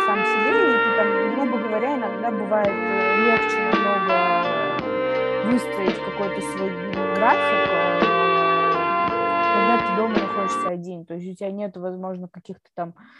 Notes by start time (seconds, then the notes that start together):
Already playing: G3 A#3 D4 F4 G4 A4 F5 A5
0.16 A4
0.48 C3 A#3 C4 C5 D5 C6
0.52 D4 D#4 A#4
0.57 A#4
2.61 G3 D4 F5 A5, kick, closed hi-hat
2.66 G1 F4 G4 A4
2.71 A#3
3.01 closed hi-hat
3.37 A1, kick, closed hi-hat
3.72 G4, snare, closed hi-hat
4.08 F4, closed hi-hat
4.43 B1 D4, closed hi-hat
4.76 C2 C3 C4 A#4 C5 D5 C6, kick, closed hi-hat
4.81 D4 D#4
4.86 A#4
5.15 closed hi-hat
5.51 C2, kick, closed hi-hat
5.86 D2, snare, closed hi-hat
6.23 closed hi-hat
6.57 F#1, closed hi-hat
6.90 G3 D4 G4 F5 G5 A5, kick, closed hi-hat
6.95 G1 D4 F4 A4
7.00 A#4
7.29 closed hi-hat
7.65 A1, kick, closed hi-hat
8.00 G4, snare, closed hi-hat
8.37 closed hi-hat
8.71 F#1 F4, closed hi-hat
9.04 G3 D4, kick
9.08 G1 A#3 F4 A4 C6, closed hi-hat
9.12 A#4 B4
9.20 C5
9.43 closed hi-hat
9.79 G1, kick, closed hi-hat
10.10 F#4
10.15 A1 G4, snare, closed hi-hat
10.51 closed hi-hat